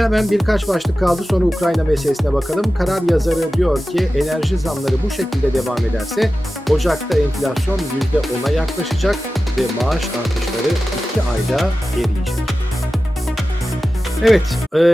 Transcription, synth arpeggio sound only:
0.06 0.11 F#4 medium
0.18 0.22 B2 loud
0.29 0.33 D#4 medium
0.40 0.44 C#4 medium
0.51 0.55 E4 medium
0.62 0.69 G#4 medium
0.73 0.76 E4 loud
0.85 0.91 G#3 medium
0.96 1.00 G#4 medium
1.07 1.11 C#3 loud
1.18 1.23 F#4 medium
1.30 1.32 C#3 loud
1.41 1.47 G#3 loud
1.52 1.56 C#5 loud
1.63 1.66 E4 loud
1.74 1.81 G#3 medium
1.86 1.90 G#4 medium
1.97 2.01 C#3 loud
2.08 2.12 F#4 medium
2.19 2.23 C#4 medium
2.30 2.35 E4 medium
2.42 2.48 G#4 medium
2.53 2.55 E4 loud
2.64 2.70 G#3 medium
2.75 2.79 G#4 medium
2.86 2.90 C#3 loud
2.97 3.02 F#4 medium
3.09 3.11 C#3 loud
3.20 3.26 G#3 loud
3.31 3.35 C#5 loud
3.42 3.45 E4 loud
3.53 3.60 G#3 medium
3.65 3.69 G#4 medium
3.76 3.80 C#3 loud
3.87 3.91 F#4 medium
3.98 4.02 G#3 medium
4.09 4.14 B3 medium
4.21 4.27 D#4 medium
4.32 4.34 B3 loud
4.43 4.49 D#3 medium
4.54 4.58 D#4 medium
4.65 4.70 G#2 medium
4.77 4.81 C#4 medium
4.88 4.92 G#3 medium
4.99 5.03 B3 medium
5.10 5.16 D#4 medium
5.21 5.24 B3 loud
5.33 5.39 D#3 medium
5.44 5.48 D#4 medium
5.55 5.59 G#2 loud
5.66 5.70 C#4 medium
5.77 5.82 G#3 medium
5.89 5.93 B3 medium
6.00 6.06 D#4 medium
6.11 6.13 B3 loud
6.22 6.28 D#3 medium
6.33 6.38 D#4 medium
6.45 6.49 G#2 medium
6.56 6.60 C#4 medium
6.67 6.71 G#3 medium
6.78 6.82 B3 medium
6.89 6.96 D#4 medium
7.01 7.03 B3 loud
7.12 7.18 D#3 medium
7.23 7.27 D#4 medium
7.34 7.38 G#2 loud
7.45 7.49 C#4 medium
7.56 7.61 G3 medium
7.68 7.72 B3 medium
7.79 7.85 D#4 medium
7.90 7.93 B3 loud
8.01 8.05 G3 medium
8.12 8.17 B3 medium
8.24 8.30 D#4 medium
8.35 8.37 B3 loud
8.46 8.50 G3 medium
8.57 8.61 B3 medium
8.69 8.75 D#4 medium
8.80 8.82 B3 loud
8.91 8.95 G3 medium
9.02 9.06 B3 medium
9.13 9.20 D#4 medium
9.24 9.27 B3 loud
9.36 9.40 G3 medium
9.47 9.51 B3 medium
9.58 9.62 G3 medium
9.69 9.73 B3 medium
9.80 9.85 G3 medium
9.92 9.96 B3 medium
10.03 10.07 G3 medium
10.14 10.18 B3 medium
10.25 10.29 G3 medium
10.36 10.41 B3 medium
10.48 10.52 G3 medium
10.59 10.63 B3 medium
10.70 10.74 G3 medium
10.81 10.85 B3 medium
10.92 10.96 G3 medium
11.04 11.08 B3 medium
11.15 11.19 B3 medium
11.26 11.30 D#4 medium
11.37 11.43 F#4 medium
11.48 11.51 D#4 loud
11.59 11.66 F#3 medium
11.71 11.75 F#4 medium
11.82 11.86 B2 loud
11.93 11.97 D#4 medium
12.04 12.07 B2 loud
12.15 12.22 F#3 loud
12.26 12.31 B4 loud
12.38 12.40 D#4 loud
12.49 12.55 F#3 medium
12.60 12.64 F#4 medium
12.71 12.76 B2 loud
12.83 12.87 D#4 medium
12.94 12.98 B3 medium
13.05 13.09 D#4 medium
13.16 13.22 F#4 medium
13.27 13.30 D#4 loud
13.39 13.45 F#3 medium
13.50 13.54 F#4 medium
13.61 13.65 B2 loud
13.72 13.76 D#4 medium
13.83 13.86 B2 loud
13.94 14.01 F#3 loud
14.06 14.10 B4 loud
14.17 14.19 D#4 loud
14.28 14.34 F#3 medium
14.39 14.43 F#4 medium
14.50 14.55 B2 loud
14.62 14.66 D#4 medium

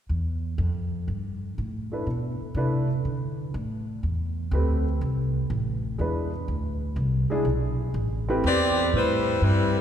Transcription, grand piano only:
1.92 2.05 A3 soft
1.92 2.06 D4 soft
1.92 2.06 E4 soft
1.92 2.06 B4 soft
2.56 2.86 A3 medium
2.56 2.86 D4 medium
2.56 2.87 E4 medium
2.56 2.87 B4 medium
4.53 4.83 A3 medium
4.53 4.83 C4 soft
4.53 4.83 G4 soft
4.53 4.83 B4 medium
5.98 6.29 G#3 soft
5.98 6.29 D4 soft
5.98 6.29 E4 soft
5.98 6.30 B4 medium
7.30 7.44 G#3 medium
7.30 7.44 D4 medium
7.30 7.45 E4 medium
7.30 7.45 G#4 medium
8.29 8.42 A3 medium
8.29 8.42 C4 medium
8.29 8.43 E4 medium
8.29 8.43 G4 medium
8.29 8.43 B4 medium

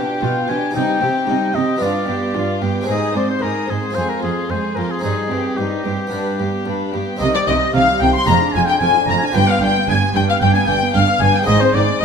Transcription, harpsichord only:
0.00 0.19 B2 soft
0.00 0.70 F4 soft
0.00 0.70 G4 soft
0.21 0.45 B2 soft
0.48 0.72 B2 soft
0.71 0.98 C3 soft
0.71 1.76 D#4 soft
0.71 1.77 G4 soft
1.01 1.25 C3 soft
1.27 1.52 C3 medium
1.54 1.78 C3 soft
1.76 2.05 G2 soft
1.76 2.83 B3 soft
1.76 2.83 D4 soft
1.76 2.84 F4 soft
2.07 2.32 G2 soft
2.35 2.59 G2 soft
2.62 2.86 G2 soft
2.81 3.89 G#3 soft
2.81 3.89 C4 soft
2.81 3.90 D#4 soft
2.87 3.12 G#2 soft
3.14 3.39 G#2 soft
3.40 3.65 G#2 soft
3.68 3.92 G#2 soft
3.91 4.98 C4 soft
3.91 4.99 F4 soft
3.95 4.20 F2 soft
4.23 4.47 F2 soft
4.50 4.74 F2 soft
4.77 5.01 F2 soft
4.99 6.06 C4 soft
4.99 6.07 D#4 soft
5.04 5.28 G2 soft
5.32 5.56 G2 soft
5.58 5.82 G2 soft
5.86 6.09 G2 soft
6.07 7.14 B3 soft
6.07 7.15 D4 soft
6.12 6.36 G2 soft
6.40 6.64 G2 soft
6.66 6.90 G2 soft
6.94 7.18 G2 soft
7.17 8.22 C4 medium
7.17 8.23 D#4 medium
7.17 8.24 G4 medium
7.21 7.45 C3 medium
7.48 7.72 C3 medium
7.74 7.98 C3 medium
8.01 8.25 C3 medium
8.23 9.29 D4 medium
8.23 9.30 F4 medium
8.23 9.31 G#4 medium
8.28 8.52 F2 medium
8.54 8.78 F2 medium
8.81 9.05 F2 medium
9.08 9.32 F2 medium
9.31 11.42 D4 medium
9.31 11.42 F4 medium
9.31 11.43 B4 medium
9.35 9.59 G2 medium
9.61 9.85 G2 medium
9.88 10.12 G2 medium
10.14 10.38 G2 medium
10.41 10.65 G2 medium
10.67 10.91 G2 soft
10.94 11.18 G2 medium
11.22 11.45 G2 medium
11.42 12.05 G#3 medium
11.42 12.05 C4 medium
11.42 12.05 D#4 medium
11.47 11.72 G#2 medium
11.47 12.05 C5 medium
11.75 11.98 G#2 soft
12.01 12.05 G#2 medium

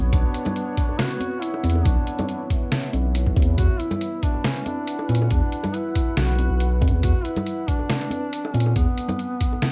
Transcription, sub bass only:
0.03 0.12 B1 medium
0.13 0.23 B1 medium
1.64 1.84 E2 loud
1.85 1.96 B1 loud
2.93 3.38 B1 medium
3.36 3.56 E2 medium
3.58 3.69 E2 loud
5.09 5.29 A#2 loud
5.31 5.41 E2 medium
6.17 6.49 B1 loud
6.50 6.83 B1 loud
6.82 6.92 G2 medium
6.93 7.02 E2 medium
7.03 7.14 E2 loud
8.54 8.74 A#2 loud
8.76 8.87 E2 loud

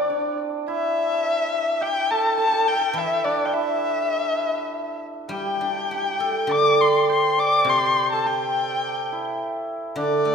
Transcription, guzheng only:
0.00 0.11 D3 medium
2.93 4.71 E3 medium
5.29 7.07 G3 medium
5.61 6.79 D4 soft
5.91 7.08 G4 soft
6.20 7.37 A4 soft
6.47 8.22 D3 medium
7.64 9.39 C3 medium
9.96 10.34 D3 medium
10.25 10.34 A3 soft

